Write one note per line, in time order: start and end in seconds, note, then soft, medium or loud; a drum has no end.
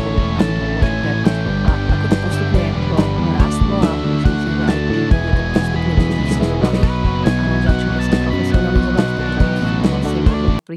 0.00 0.16 A1 medium
0.00 0.16 A2 medium
0.00 0.16 E3 medium
0.00 0.17 A3 medium
0.00 1.45 A3 medium
0.00 0.17 C#4 loud
0.00 1.45 C#4 medium
0.00 0.30 E4 medium
0.00 1.45 E4 medium
0.00 0.17 A4 loud
0.00 0.30 A4 medium
0.00 0.31 C#5 medium
0.00 0.42 C#5 medium
0.00 1.45 C#5 medium
0.17 0.37 E1 medium
0.17 0.37 A2 medium
0.17 0.37 E3 medium
0.17 0.38 A3 medium
0.17 0.39 C#4 medium
0.17 0.39 A4 medium
0.17 kick medium
0.38 0.58 A1 medium
0.38 0.58 A2 medium
0.38 0.59 E3 loud
0.38 0.60 A3 loud
0.38 0.60 C#4 loud
0.38 0.73 E4 medium
0.38 0.74 A4 medium
0.38 0.60 A4 loud
0.38 0.74 C#5 medium
0.38 0.82 A5 medium
0.38 snare loud
0.38 crash medium
0.60 0.80 A1 medium
0.60 0.79 A2 medium
0.60 0.80 E3 medium
0.60 0.81 A3 loud
0.60 0.81 C#4 medium
0.60 0.81 A4 medium
0.81 1.01 A1 loud
0.81 1.01 A2 medium
0.81 1.01 E3 medium
0.81 1.02 A3 loud
0.81 1.02 C#4 loud
0.81 1.16 E4 medium
0.81 1.02 A4 loud
0.81 1.16 A4 medium
0.81 1.17 C#5 medium
0.81 1.22 G#5 loud
0.81 kick medium
0.81 crash medium
1.02 1.23 A1 medium
1.02 1.23 A2 medium
1.02 1.23 E3 medium
1.02 1.24 A3 medium
1.02 1.24 C#4 medium
1.02 1.25 A4 medium
1.24 1.47 A1 medium
1.24 1.45 A2 medium
1.24 1.45 E3 medium
1.24 1.45 A3 loud
1.24 1.45 C#4 loud
1.24 1.46 E4 medium
1.24 1.47 A4 medium
1.24 1.46 A4 loud
1.24 1.47 C#5 medium
1.24 1.65 G5 medium
1.24 snare loud
1.24 crash medium
1.45 1.66 G1 medium
1.45 1.65 G2 loud
1.45 1.66 D3 loud
1.45 1.66 G3 loud
1.45 3.37 B3 medium
1.45 1.67 B3 loud
1.45 3.37 D4 medium
1.45 1.68 D4 loud
1.45 1.97 G4 medium
1.45 3.37 G4 medium
1.45 1.67 G4 loud
1.45 1.97 B4 medium
1.45 3.37 D5 medium
1.45 1.98 D5 medium
1.67 1.87 G1 medium
1.67 1.87 G2 medium
1.67 1.88 D3 medium
1.67 1.88 G3 loud
1.67 1.88 B3 loud
1.67 1.90 D4 loud
1.67 1.89 G4 loud
1.67 2.49 G5 medium
1.67 kick loud
1.67 crash medium
1.88 2.09 G1 medium
1.88 2.08 G2 medium
1.88 2.08 D3 medium
1.88 2.08 G3 medium
1.88 2.09 B3 medium
1.88 2.10 D4 medium
1.88 2.10 G4 medium
1.88 kick medium
2.09 2.30 G1 medium
2.09 2.29 G2 loud
2.09 2.30 D3 loud
2.09 2.30 G3 loud
2.09 2.31 B3 loud
2.09 2.32 D4 loud
2.09 2.32 G4 loud
2.09 2.45 G4 medium
2.09 2.45 B4 medium
2.09 2.46 D5 medium
2.09 snare loud
2.09 crash medium
2.30 2.51 G1 medium
2.30 2.50 G2 medium
2.30 2.50 D3 medium
2.30 2.51 G3 medium
2.30 2.52 B3 medium
2.30 2.52 D4 medium
2.30 2.52 G4 medium
2.34 2.54 E5 loud
2.51 2.73 G1 medium
2.51 2.72 G2 loud
2.51 2.72 D3 loud
2.51 2.73 G3 loud
2.51 2.73 B3 loud
2.51 2.74 D4 loud
2.51 2.74 G4 loud
2.51 2.88 G4 medium
2.51 2.88 B4 medium
2.51 2.89 D5 medium
2.51 kick medium
2.51 crash medium
2.57 2.76 D5 medium
2.73 2.95 E1 medium
2.73 2.94 G2 medium
2.73 2.94 D3 medium
2.73 2.95 G3 medium
2.73 2.95 B3 medium
2.73 2.95 D4 medium
2.73 2.96 G4 medium
2.77 3.18 G2 medium
2.77 2.97 B4 medium
2.95 3.16 G1 loud
2.95 3.16 G2 medium
2.95 3.16 D3 medium
2.95 3.16 G3 medium
2.95 3.17 B3 medium
2.95 3.17 D4 loud
2.95 3.31 G4 medium
2.95 3.17 G4 loud
2.95 3.32 B4 medium
2.95 3.32 D5 medium
2.95 snare loud
2.95 crash medium
2.99 3.29 B4 loud
3.17 3.38 E2 medium
3.17 3.38 G2 medium
3.17 3.36 D3 medium
3.17 3.37 G3 medium
3.17 3.38 B3 loud
3.17 3.38 D4 loud
3.17 3.39 G4 loud
3.38 3.59 D2 medium
3.38 3.58 D3 loud
3.38 3.58 A3 loud
3.38 5.10 A3 medium
3.38 3.59 D4 loud
3.38 5.10 D4 medium
3.38 3.59 F#4 loud
3.38 3.74 F#4 medium
3.38 5.10 F#4 medium
3.38 3.74 A4 medium
3.38 3.84 D5 medium
3.38 5.10 D5 medium
3.38 3.75 D5 medium
3.38 kick loud
3.38 crash medium
3.59 3.81 A1 medium
3.59 3.80 D3 medium
3.59 3.80 A3 medium
3.59 3.81 D4 medium
3.59 3.81 F#4 loud
3.59 kick medium
3.81 4.01 D2 medium
3.81 4.02 D3 loud
3.81 4.03 A3 medium
3.81 4.03 D4 loud
3.81 4.04 F#4 loud
3.81 4.17 F#4 medium
3.81 4.17 A4 medium
3.81 4.18 D5 medium
3.81 4.23 E5 medium
3.81 snare loud
3.81 crash medium
4.03 4.23 D2 medium
4.03 4.23 D3 medium
4.03 4.23 A3 medium
4.03 4.24 D4 medium
4.03 4.24 F#4 medium
4.24 4.45 D2 medium
4.24 4.45 D3 loud
4.24 4.45 A3 loud
4.24 4.45 D4 loud
4.24 4.59 F#4 medium
4.24 4.46 F#4 loud
4.24 4.60 A4 medium
4.24 4.60 D5 medium
4.24 4.70 F#5 medium
4.24 kick medium
4.24 crash medium
4.46 4.67 D2 medium
4.46 4.66 D3 medium
4.46 4.66 A3 medium
4.46 4.67 D4 medium
4.46 4.67 F#4 loud
4.67 4.88 D2 medium
4.67 4.87 D3 medium
4.67 4.88 A3 loud
4.67 4.88 D4 medium
4.67 4.89 F#4 loud
4.67 5.03 F#4 medium
4.67 5.03 A4 medium
4.67 5.04 D5 medium
4.67 5.08 A5 medium
4.67 snare loud
4.67 crash medium
4.88 5.09 A2 loud
4.88 5.09 D3 loud
4.88 5.10 A3 medium
4.88 5.10 D4 loud
4.88 5.10 F#4 loud
5.10 5.31 E1 medium
5.10 5.30 E2 loud
5.10 5.31 B2 loud
5.10 5.31 E3 loud
5.10 5.31 G#3 loud
5.10 6.60 B3 medium
5.10 5.33 B3 loud
5.10 6.60 E4 medium
5.10 5.46 G#4 medium
5.10 6.60 G#4 medium
5.10 5.32 G#4 loud
5.10 5.46 B4 medium
5.10 6.60 E5 medium
5.10 5.46 E5 medium
5.10 5.76 G#5 medium
5.10 kick loud
5.10 crash medium
5.31 5.52 E1 medium
5.31 5.52 E2 medium
5.31 5.52 B2 medium
5.31 5.52 E3 medium
5.31 5.53 G#3 medium
5.31 5.54 B3 medium
5.31 5.54 G#4 medium
5.31 kick medium
5.53 5.74 E1 medium
5.53 5.73 E2 loud
5.53 5.73 B2 loud
5.53 5.74 E3 loud
5.53 5.74 G#3 loud
5.53 5.75 B3 medium
5.53 5.89 G#4 medium
5.53 5.75 G#4 loud
5.53 5.89 B4 medium
5.53 5.89 F#5 medium
5.53 snare loud
5.53 crash medium
5.74 5.95 E1 medium
5.74 5.95 E2 medium
5.74 5.95 B2 medium
5.74 5.96 E3 loud
5.74 5.96 G#3 medium
5.74 5.97 B3 medium
5.74 5.97 G#4 loud
5.74 6.36 B5 loud
5.78 6.37 E2 medium
5.96 6.17 E1 medium
5.96 6.16 E2 loud
5.96 6.17 B2 loud
5.96 6.17 E3 loud
5.96 6.18 G#3 loud
5.96 6.18 B3 loud
5.96 6.31 G#4 medium
5.96 6.18 G#4 loud
5.96 6.32 B4 medium
5.96 6.32 E5 medium
5.96 kick medium
5.96 snare medium
6.10 snare medium
6.17 6.38 C#2 medium
6.17 6.38 E2 loud
6.17 6.38 B2 medium
6.17 6.39 E3 medium
6.17 6.39 G#3 medium
6.17 6.40 B3 medium
6.17 6.40 G#4 medium
6.31 snare medium
6.39 6.60 E1 medium
6.39 6.60 E2 medium
6.39 6.59 B2 loud
6.39 6.60 E3 medium
6.39 6.60 G#3 loud
6.39 6.61 B3 loud
6.39 6.61 G#4 medium
6.39 6.61 G#4 loud
6.39 6.60 B4 medium
6.39 6.62 E5 loud
6.39 snare medium
6.60 6.81 B1 medium
6.60 6.81 B2 loud
6.60 6.82 F#3 loud
6.60 6.82 B3 loud
6.60 10.02 B3 medium
6.60 6.83 D#4 loud
6.60 10.02 D#4 medium
6.60 7.13 F#4 medium
6.60 6.83 F#4 loud
6.60 10.02 F#4 medium
6.60 7.13 B4 medium
6.60 7.13 D#5 loud
6.60 10.02 D#5 medium
6.60 snare loud
6.73 snare medium
6.82 7.03 B1 medium
6.82 7.03 B2 medium
6.82 7.03 F#3 loud
6.82 7.04 B3 medium
6.82 7.04 D#4 loud
6.82 7.05 F#4 loud
6.82 7.23 B4 medium
6.82 kick loud
6.82 crash medium
7.03 7.24 F#1 medium
7.03 7.24 B2 medium
7.03 7.25 F#3 medium
7.03 7.25 B3 medium
7.03 7.26 D#4 medium
7.03 7.26 F#4 medium
7.03 kick medium
7.24 7.46 B1 medium
7.24 7.45 B2 medium
7.24 7.46 F#3 loud
7.24 7.46 B3 medium
7.24 7.47 D#4 medium
7.24 7.60 F#4 medium
7.24 7.48 F#4 loud
7.24 7.60 B4 medium
7.24 7.60 D#5 medium
7.24 7.69 G#5 medium
7.24 snare loud
7.24 crash medium
7.46 7.67 B1 medium
7.46 7.67 B2 medium
7.46 7.68 F#3 medium
7.46 7.68 B3 medium
7.46 7.69 D#4 loud
7.46 7.70 F#4 loud
7.66 7.88 B1 loud
7.66 7.88 B2 loud
7.66 7.89 F#3 loud
7.66 7.89 B3 loud
7.66 7.89 D#4 loud
7.66 8.03 F#4 medium
7.66 7.90 F#4 loud
7.66 8.03 B4 medium
7.66 8.03 D#5 medium
7.66 7.97 F#5 loud
7.66 kick medium
7.66 crash medium
7.89 8.09 B1 medium
7.89 8.10 B2 medium
7.89 8.11 F#3 medium
7.89 8.11 B3 medium
7.89 8.11 D#4 medium
7.89 8.12 F#4 medium
7.99 8.30 A5 medium
8.11 8.31 B1 medium
8.11 8.31 B2 medium
8.11 8.33 F#3 medium
8.11 8.32 B3 loud
8.11 8.33 D#4 loud
8.11 8.46 F#4 medium
8.11 8.34 F#4 loud
8.11 8.46 B4 medium
8.11 8.46 D#5 medium
8.11 snare loud
8.11 crash medium
8.30 8.53 F#2 medium
8.30 8.53 B2 medium
8.30 8.54 F#3 medium
8.30 8.54 B3 medium
8.30 8.54 D#4 medium
8.30 8.55 F#4 loud
8.30 8.52 B5 loud
8.52 8.74 B1 medium
8.52 8.74 B2 loud
8.52 8.75 F#3 medium
8.52 8.75 B3 loud
8.52 8.76 D#4 loud
8.52 8.88 F#4 medium
8.52 8.89 B4 medium
8.52 8.89 D#5 medium
8.52 9.78 F#5 loud
8.52 kick loud
8.52 crash medium
8.56 8.77 F#4 loud
8.75 8.95 B1 medium
8.75 8.96 B2 medium
8.75 8.97 F#3 medium
8.75 8.96 B3 medium
8.75 8.97 D#4 medium
8.75 8.98 F#4 medium
8.75 kick medium
8.96 9.17 B1 medium
8.96 9.17 B2 medium
8.96 9.18 F#3 loud
8.96 9.18 B3 loud
8.96 9.18 D#4 loud
8.96 9.31 F#4 medium
8.96 9.20 F#4 loud
8.96 9.31 B4 medium
8.96 9.32 D#5 medium
8.96 snare loud
8.96 crash medium
9.18 9.38 B1 medium
9.18 9.38 B2 medium
9.18 9.38 F#3 medium
9.18 9.39 B3 medium
9.18 9.41 D4 medium
9.18 9.39 D#4 loud
9.18 9.40 F#4 medium
9.39 9.60 B1 loud
9.39 9.59 B2 loud
9.39 9.60 F#3 loud
9.39 9.60 B3 loud
9.39 9.60 D#4 loud
9.39 9.74 F#4 medium
9.39 9.61 F#4 loud
9.39 9.75 B4 medium
9.39 9.75 D#5 medium
9.39 kick medium
9.39 crash medium
9.43 9.63 G4 medium
9.60 9.81 A1 medium
9.60 9.81 B2 medium
9.60 9.81 F#3 medium
9.60 9.82 B3 medium
9.60 9.82 D#4 loud
9.60 9.83 F#4 medium
9.60 9.84 A4 medium
9.65 10.03 B2 medium
9.82 10.03 C#2 medium
9.82 10.03 B2 loud
9.82 10.03 F#3 loud
9.82 10.03 B3 loud
9.82 10.04 D#4 loud
9.82 10.04 F#4 medium
9.82 10.04 F#4 loud
9.82 10.05 B4 medium
9.82 10.05 D#5 loud
9.82 snare loud
9.82 crash medium
9.86 10.16 F#4 loud
10.04 10.25 D2 loud
10.04 10.24 D3 loud
10.04 10.25 A3 loud
10.04 10.59 A3 medium
10.04 10.26 D4 loud
10.04 10.59 D4 medium
10.04 10.59 F#4 medium
10.04 10.26 F#4 loud
10.04 10.57 F#4 medium
10.04 10.57 A4 medium
10.04 10.59 D5 medium
10.04 10.57 D5 loud
10.26 10.46 D2 medium
10.26 10.45 D3 loud
10.26 10.46 A3 medium
10.26 10.46 D4 medium
10.26 10.47 F#4 loud
10.26 10.59 D5 medium
10.26 kick loud
10.26 crash medium
10.47 10.59 A1 medium
10.47 10.59 D3 medium
10.47 10.59 A3 medium
10.47 10.59 D4 medium
10.47 10.59 F#4 medium
10.47 kick medium